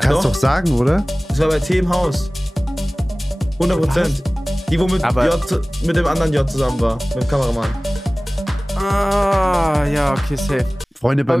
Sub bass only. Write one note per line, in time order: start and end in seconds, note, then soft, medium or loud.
0.14 0.24 G1 medium
0.24 0.35 G1 loud
0.56 0.66 G1 medium
0.66 0.77 G1 loud
0.98 1.08 G1 medium
1.09 1.19 G1 loud
1.41 1.50 G1 medium
1.51 1.61 G1 loud
1.83 1.92 G1 medium
1.93 2.04 G1 loud
2.25 2.35 G1 medium
2.35 2.46 G1 loud
2.67 2.77 G1 medium
2.77 2.88 G1 loud
3.09 3.19 G1 medium
3.20 3.30 G1 loud
3.52 3.61 G1 medium
3.62 3.73 G1 loud
3.94 4.04 G1 medium
4.04 4.15 G1 loud
4.36 4.46 G1 medium
4.47 4.57 G1 loud
4.79 4.88 G1 medium
4.89 4.99 G1 loud
5.21 5.31 G1 medium
5.31 5.42 G1 loud
5.63 5.73 G1 medium
5.73 5.84 G1 loud
6.05 6.15 G1 medium
6.16 6.26 G1 loud
6.48 6.57 G1 medium
6.58 6.69 G1 loud
6.90 7.00 G1 medium
7.00 7.11 G1 loud
7.32 7.42 G1 medium
7.42 7.53 G1 loud
7.74 7.84 G1 medium
7.85 7.95 G1 loud
8.17 8.26 G1 medium
8.27 8.37 G1 loud
8.59 8.68 G1 medium
8.69 8.80 G1 loud
9.01 9.11 G1 medium
9.11 9.22 G1 loud
9.43 9.53 G1 medium
9.54 9.64 G1 loud
9.86 9.95 G1 medium
9.96 10.07 G1 loud
10.28 10.38 G1 medium
10.38 10.49 G1 loud
10.70 10.80 G1 medium
10.80 10.84 G1 loud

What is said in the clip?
kannst Doch. doch sagen, oder? Das war bei T im Haus. 100 Was? Prozent. Die, wo mit, Aber- J, mit dem anderen J zusammen war, mit dem Kameramann. Ah, ja, okay, safe. Freunde, bei Okay.